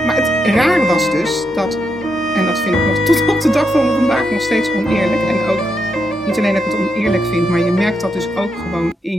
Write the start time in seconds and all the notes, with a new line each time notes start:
Already playing: D#1 D#2 A#2 G3 A#3 D#4 D#5
0.22 A#3
0.54 G1 G2 C5
0.92 D#3
1.24 G3 A#4
1.65 A#3
2.01 D#4 D#5
2.40 A#3
2.73 G#1 G#2 B4
3.11 D#3
3.44 B3 C#5
3.81 D#4
4.16 F4 B4
4.52 D#4
4.86 A1 A2 C5
5.23 F#3
5.59 A3 D5
5.77 D#5
5.93 D#4 C5
6.11 D5
6.29 F#4 C5
6.68 D#4
7.04 A#1 A#2 D5
7.42 F3
7.77 G#3 A#4
8.17 A#3
8.54 D#2 G#4